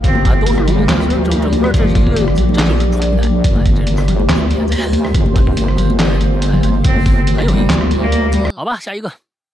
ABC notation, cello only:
X:1
M:4/4
L:1/16
Q:"Swing 16ths" 1/4=141
K:Gm
V:1 name="Cello" clef=bass
C3 z3 G,3 z F,3 z3 | F,4 z12 | z16 | z16 |
C3 z3 G,3 z2 B,3 G, G, |]